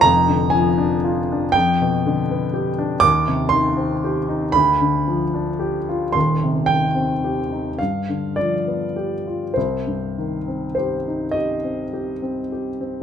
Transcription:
X:1
M:12/8
L:1/16
Q:3/8=37
K:Cm
V:1 name="Grand piano"
b2 a4 g6 d'2 c'4 =b6 | c'2 g4 f2 d4 c4 c2 e6 |]
V:2 name="Grand piano"
[F,,,F,,] D, F, D F D F,, =B,, D, =B, G D E,, C, E, C G E D,, D, F, D G F | [E,,,E,,] C, E, C G E G,, D, F, =B, G F C,, G,, E, C G E G C G C G C |]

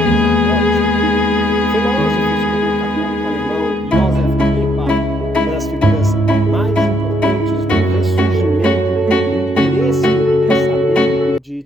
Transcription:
X:1
M:4/4
L:1/16
Q:1/4=63
K:C#m
V:1 name="Harp"
z16 | C G G G C2 G2 C E E E C E2 E | F c c c F2 c2 F A A A F A2 A |]
V:2 name="Grand piano"
D,,2 G2 D2 G2 D,2 G2 D2 G2 | (3C,,2 E2 G2 (3e2 G2 E2 (3G,,2 E2 G2 (3e2 G2 E2 | (3F,,2 C2 A2 (3c2 A2 C2 (3C,2 C2 A2 (3c2 A2 C2 |]
V:3 name="Violin"
G16 | E2 E2 E2 E2 E2 E2 E2 E2 | F2 F2 F2 F2 F2 F2 F2 F2 |]
V:4 name="Viola"
B,16 | C2 C2 C2 C2 C2 C2 C2 C2 | C2 C2 C2 C2 C2 C2 C2 C2 |]
V:5 name="Cello" clef=bass
G,16 | G,2 G,2 G,2 G,2 G,2 G,2 G,2 G,2 | A,2 A,2 A,2 A,2 A,2 A,2 A,2 A,2 |]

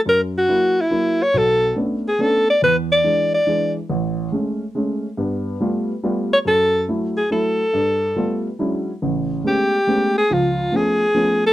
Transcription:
X:1
M:3/4
L:1/8
Q:"Swing" 1/4=141
K:F#m
V:1 name="Alto saxophone"
^A F2 E2 c | A2 z G A d | B d2 d2 z | z6 |
z4 z c | A2 z G A2- | A4 z2 | [K:A] z2 =G3 ^G |
^E2 G3 A |]
V:2 name="Upright piano"
F,,2 [F,^A,E] z [F,A,E] z | [B,,,B,,]2 [A,B,CD] z [A,B,CD] z | E,,2 [E,G,D] z [E,G,D] z | A,,,2 [G,A,C] z [G,A,C] z |
[=G,,B,]2 [=G,A,B,=F] z [G,A,B,F] z | F,,2 [F,A,E] z [F,A,E] z | =G,,2 [=G,A,B,=F] z [^F,^G,CDE] z | [K:A] [A,,,C,]2 [G,A,B,C] z [G,A,B,C] z |
[C,,^E,]2 [E,A,B,C] z [E,A,B,C] z |]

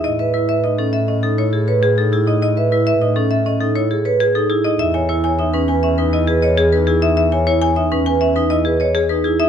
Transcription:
X:1
M:4/4
L:1/16
Q:1/4=101
K:E
V:1 name="Marimba"
d e B e d A e d A c G c G A G d | d e B e d A e d A c G c G A G d | e g c g e B g e B d G d G B G e | e g c g e B g e B d G d G B G e |]
V:2 name="Vibraphone"
E B E B D C A C D E A B G D E D | E B E B D C A C D E A B G D E D | E c E c D C B C D E B c G D E D | E c E c D C B C D E B c G D E D |]
V:3 name="Double bass" clef=bass
A,,16- | A,,16 | E,,16- | E,,16 |]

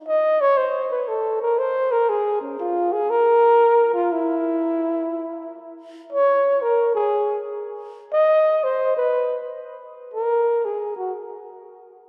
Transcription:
X:1
M:4/4
L:1/8
Q:"Swing" 1/4=119
K:Bbphr
V:1 name="Flugelhorn"
e d =c _c =A B =c B | A D F A B3 F | _F6 z2 | d2 B A2 z3 |
e2 =c _c2 z3 | B2 A G z4 |]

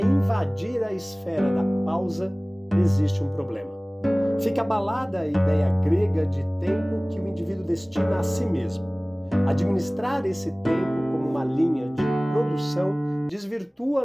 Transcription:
X:1
M:4/4
L:1/8
Q:1/4=90
K:D
V:1 name="Nylon-string guitar"
G,,4 [G,B,]4 | G,,4 [A,C]4 | F,,4 [A,D]4 | [K:Dmix] [F,,A,D]4 [G,,B,D]4 |
[C,A,E]4 [D,A,F]4 |]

